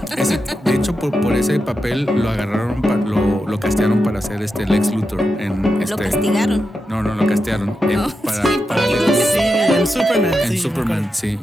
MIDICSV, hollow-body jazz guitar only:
0, 0, Header, 1, 3, 480
1, 0, Start_track
1, 0, Tempo, 621762
1, 515, Time_signature, 4, 2, 24, 8
1, 8064, End_track
2, 0, Start_track
2, 0, Title_t, "Hollow-body jazz guitar"
2, 0, Program_c, 0, 26
2, 154, Note_on_c, 0, 73, 72
2, 155, Note_on_c, 0, 66, 67
2, 162, Note_on_c, 0, 62, 64
2, 165, Note_on_c, 0, 56, 55
2, 262, Note_off_c, 0, 56, 0
2, 262, Note_off_c, 0, 62, 0
2, 269, Note_off_c, 0, 66, 0
2, 271, Note_off_c, 0, 73, 0
2, 509, Note_on_c, 0, 56, 79
2, 514, Note_on_c, 0, 62, 88
2, 515, Note_on_c, 0, 66, 89
2, 521, Note_on_c, 0, 73, 88
2, 627, Note_off_c, 0, 73, 0
2, 632, Note_off_c, 0, 66, 0
2, 635, Note_off_c, 0, 62, 0
2, 640, Note_off_c, 0, 56, 0
2, 874, Note_on_c, 0, 74, 52
2, 881, Note_on_c, 0, 62, 44
2, 881, Note_on_c, 0, 66, 53
2, 887, Note_on_c, 0, 56, 52
2, 967, Note_off_c, 0, 74, 0
2, 971, Note_off_c, 0, 62, 0
2, 971, Note_off_c, 0, 66, 0
2, 974, Note_off_c, 0, 56, 0
2, 1000, Note_on_c, 0, 56, 72
2, 1004, Note_on_c, 0, 62, 73
2, 1010, Note_on_c, 0, 66, 87
2, 1012, Note_on_c, 0, 73, 86
2, 1221, Note_off_c, 0, 56, 0
2, 1223, Note_off_c, 0, 62, 0
2, 1226, Note_off_c, 0, 66, 0
2, 1227, Note_off_c, 0, 73, 0
2, 1604, Note_on_c, 0, 73, 80
2, 1608, Note_on_c, 0, 66, 72
2, 1610, Note_on_c, 0, 62, 63
2, 1617, Note_on_c, 0, 56, 61
2, 1709, Note_off_c, 0, 56, 0
2, 1710, Note_off_c, 0, 62, 0
2, 1714, Note_off_c, 0, 66, 0
2, 1715, Note_off_c, 0, 73, 0
2, 2189, Note_on_c, 0, 56, 86
2, 2192, Note_on_c, 0, 62, 84
2, 2198, Note_on_c, 0, 66, 86
2, 2203, Note_on_c, 0, 73, 98
2, 2315, Note_off_c, 0, 73, 0
2, 2320, Note_off_c, 0, 62, 0
2, 2320, Note_off_c, 0, 66, 0
2, 2322, Note_off_c, 0, 56, 0
2, 2433, Note_on_c, 0, 56, 68
2, 2443, Note_on_c, 0, 62, 71
2, 2445, Note_on_c, 0, 66, 85
2, 2446, Note_on_c, 0, 73, 75
2, 2564, Note_off_c, 0, 56, 0
2, 2569, Note_off_c, 0, 62, 0
2, 2570, Note_off_c, 0, 66, 0
2, 2571, Note_off_c, 0, 73, 0
2, 2807, Note_on_c, 0, 73, 50
2, 2809, Note_on_c, 0, 66, 49
2, 2814, Note_on_c, 0, 62, 47
2, 2819, Note_on_c, 0, 56, 44
2, 2896, Note_off_c, 0, 73, 0
2, 2897, Note_off_c, 0, 66, 0
2, 2900, Note_off_c, 0, 62, 0
2, 2902, Note_off_c, 0, 56, 0
2, 2915, Note_on_c, 0, 56, 82
2, 2920, Note_on_c, 0, 62, 81
2, 2924, Note_on_c, 0, 74, 80
2, 2925, Note_on_c, 0, 66, 89
2, 3141, Note_off_c, 0, 56, 0
2, 3143, Note_off_c, 0, 62, 0
2, 3145, Note_off_c, 0, 74, 0
2, 3146, Note_off_c, 0, 66, 0
2, 3628, Note_on_c, 0, 56, 80
2, 3628, Note_on_c, 0, 62, 76
2, 3631, Note_on_c, 0, 66, 96
2, 3637, Note_on_c, 0, 73, 81
2, 3753, Note_off_c, 0, 73, 0
2, 3756, Note_off_c, 0, 66, 0
2, 3761, Note_off_c, 0, 62, 0
2, 3763, Note_off_c, 0, 56, 0
2, 4006, Note_on_c, 0, 73, 79
2, 4014, Note_on_c, 0, 62, 63
2, 4014, Note_on_c, 0, 66, 80
2, 4020, Note_on_c, 0, 56, 61
2, 4117, Note_off_c, 0, 56, 0
2, 4118, Note_off_c, 0, 62, 0
2, 4121, Note_off_c, 0, 73, 0
2, 4122, Note_off_c, 0, 66, 0
2, 4354, Note_on_c, 0, 56, 71
2, 4361, Note_on_c, 0, 62, 74
2, 4365, Note_on_c, 0, 66, 71
2, 4366, Note_on_c, 0, 73, 80
2, 4481, Note_off_c, 0, 73, 0
2, 4486, Note_off_c, 0, 56, 0
2, 4490, Note_off_c, 0, 62, 0
2, 4492, Note_off_c, 0, 66, 0
2, 4733, Note_on_c, 0, 74, 61
2, 4735, Note_on_c, 0, 66, 62
2, 4740, Note_on_c, 0, 62, 52
2, 4749, Note_on_c, 0, 56, 44
2, 4821, Note_off_c, 0, 66, 0
2, 4821, Note_off_c, 0, 74, 0
2, 4824, Note_off_c, 0, 62, 0
2, 4828, Note_off_c, 0, 56, 0
2, 4838, Note_on_c, 0, 56, 70
2, 4843, Note_on_c, 0, 62, 79
2, 4843, Note_on_c, 0, 66, 76
2, 4849, Note_on_c, 0, 73, 89
2, 5062, Note_off_c, 0, 56, 0
2, 5065, Note_off_c, 0, 62, 0
2, 5065, Note_off_c, 0, 66, 0
2, 5068, Note_off_c, 0, 73, 0
2, 5562, Note_on_c, 0, 56, 85
2, 5565, Note_on_c, 0, 62, 81
2, 5570, Note_on_c, 0, 66, 86
2, 5573, Note_on_c, 0, 73, 86
2, 5680, Note_off_c, 0, 73, 0
2, 5690, Note_off_c, 0, 56, 0
2, 5690, Note_off_c, 0, 66, 0
2, 5691, Note_off_c, 0, 62, 0
2, 6036, Note_on_c, 0, 56, 74
2, 6039, Note_on_c, 0, 62, 78
2, 6041, Note_on_c, 0, 66, 82
2, 6043, Note_on_c, 0, 73, 81
2, 6156, Note_off_c, 0, 73, 0
2, 6158, Note_off_c, 0, 66, 0
2, 6163, Note_off_c, 0, 62, 0
2, 6166, Note_off_c, 0, 56, 0
2, 6514, Note_on_c, 0, 62, 78
2, 6521, Note_on_c, 0, 66, 79
2, 6523, Note_on_c, 0, 68, 83
2, 6527, Note_on_c, 0, 73, 89
2, 6644, Note_off_c, 0, 62, 0
2, 6647, Note_off_c, 0, 66, 0
2, 6648, Note_off_c, 0, 68, 0
2, 6650, Note_off_c, 0, 73, 0
2, 7003, Note_on_c, 0, 62, 83
2, 7007, Note_on_c, 0, 66, 84
2, 7010, Note_on_c, 0, 68, 92
2, 7014, Note_on_c, 0, 73, 91
2, 7125, Note_off_c, 0, 68, 0
2, 7126, Note_off_c, 0, 73, 0
2, 7128, Note_off_c, 0, 66, 0
2, 7158, Note_off_c, 0, 62, 0
2, 7474, Note_on_c, 0, 62, 88
2, 7482, Note_on_c, 0, 66, 98
2, 7483, Note_on_c, 0, 68, 103
2, 7487, Note_on_c, 0, 73, 100
2, 7594, Note_off_c, 0, 73, 0
2, 7601, Note_off_c, 0, 68, 0
2, 7602, Note_off_c, 0, 66, 0
2, 7632, Note_off_c, 0, 62, 0
2, 7832, Note_on_c, 0, 74, 91
2, 7835, Note_on_c, 0, 68, 74
2, 7842, Note_on_c, 0, 62, 64
2, 7844, Note_on_c, 0, 66, 70
2, 7943, Note_off_c, 0, 62, 0
2, 7946, Note_off_c, 0, 66, 0
2, 7948, Note_off_c, 0, 68, 0
2, 7948, Note_off_c, 0, 74, 0
2, 8064, End_track
3, 0, Start_track
3, 0, Title_t, "Muted hollow-body jazz guitar strokes"
3, 18, Note_on_c, 9, 29, 30
3, 95, Note_off_c, 9, 29, 0
3, 271, Note_on_c, 9, 29, 42
3, 348, Note_off_c, 9, 29, 0
3, 399, Note_on_c, 9, 29, 36
3, 476, Note_off_c, 9, 29, 0
3, 636, Note_on_c, 9, 29, 44
3, 713, Note_off_c, 9, 29, 0
3, 755, Note_on_c, 9, 29, 33
3, 832, Note_off_c, 9, 29, 0
3, 1238, Note_on_c, 9, 29, 33
3, 1315, Note_off_c, 9, 29, 0
3, 1366, Note_on_c, 9, 29, 46
3, 1444, Note_off_c, 9, 29, 0
3, 1477, Note_on_c, 9, 29, 37
3, 1554, Note_off_c, 9, 29, 0
3, 1718, Note_on_c, 9, 29, 38
3, 1795, Note_off_c, 9, 29, 0
3, 1842, Note_on_c, 9, 29, 46
3, 1919, Note_off_c, 9, 29, 0
3, 1961, Note_on_c, 9, 29, 47
3, 2038, Note_off_c, 9, 29, 0
3, 2084, Note_on_c, 9, 29, 43
3, 2161, Note_off_c, 9, 29, 0
3, 2325, Note_on_c, 9, 29, 46
3, 2402, Note_off_c, 9, 29, 0
3, 2580, Note_on_c, 9, 29, 39
3, 2658, Note_off_c, 9, 29, 0
3, 2683, Note_on_c, 9, 29, 32
3, 2760, Note_off_c, 9, 29, 0
3, 3151, Note_on_c, 9, 29, 30
3, 3229, Note_off_c, 9, 29, 0
3, 3276, Note_on_c, 9, 29, 41
3, 3353, Note_off_c, 9, 29, 0
3, 3517, Note_on_c, 9, 29, 41
3, 3594, Note_off_c, 9, 29, 0
3, 3763, Note_on_c, 9, 29, 46
3, 3840, Note_off_c, 9, 29, 0
3, 3879, Note_on_c, 9, 29, 37
3, 3956, Note_off_c, 9, 29, 0
3, 4126, Note_on_c, 9, 29, 43
3, 4204, Note_off_c, 9, 29, 0
3, 4248, Note_on_c, 9, 29, 42
3, 4325, Note_off_c, 9, 29, 0
3, 4491, Note_on_c, 9, 29, 40
3, 4568, Note_off_c, 9, 29, 0
3, 4615, Note_on_c, 9, 29, 37
3, 4692, Note_off_c, 9, 29, 0
3, 5088, Note_on_c, 9, 29, 36
3, 5165, Note_off_c, 9, 29, 0
3, 5211, Note_on_c, 9, 29, 38
3, 5288, Note_off_c, 9, 29, 0
3, 5447, Note_on_c, 9, 29, 54
3, 5524, Note_off_c, 9, 29, 0
3, 5689, Note_on_c, 9, 29, 41
3, 5766, Note_off_c, 9, 29, 0
3, 5804, Note_on_c, 9, 29, 39
3, 5881, Note_off_c, 9, 29, 0
3, 5929, Note_on_c, 9, 29, 35
3, 6007, Note_off_c, 9, 29, 0
3, 6165, Note_on_c, 9, 29, 42
3, 6242, Note_off_c, 9, 29, 0
3, 6766, Note_on_c, 9, 29, 38
3, 6843, Note_off_c, 9, 29, 0
3, 6891, Note_on_c, 9, 29, 55
3, 6968, Note_off_c, 9, 29, 0
3, 7135, Note_on_c, 9, 29, 40
3, 7212, Note_off_c, 9, 29, 0
3, 7365, Note_on_c, 9, 29, 49
3, 7442, Note_off_c, 9, 29, 0
3, 7603, Note_on_c, 9, 29, 37
3, 7680, Note_off_c, 9, 29, 0
3, 7712, Note_on_c, 9, 29, 43
3, 7789, Note_off_c, 9, 29, 0
3, 7952, Note_on_c, 9, 29, 39
3, 8029, Note_off_c, 9, 29, 0
3, 8064, End_track
0, 0, End_of_file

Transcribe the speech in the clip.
ese- de hecho, por, por ese papel lo agarraron, pa- lo, lo castearon para hacer este Lex Luthor en este. Lo castigaron. No, no, lo castearon eh, Oh, para, sí, para ¿por qué Lex Luthor. Sí, en Superman. En sí, Superman, sí.